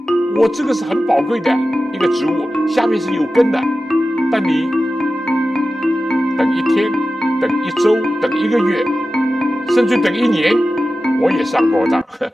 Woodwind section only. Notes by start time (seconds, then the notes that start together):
0.07 G2 A3 F4 C5
3.91 G3 E4
7.76 G2 A3 F4
11.59 G3 E4 C5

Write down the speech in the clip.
我这个是很宝贵的一个植物，下面是有根的，但你等一天，等一周，等一个月，甚至等一年。”我也上过当。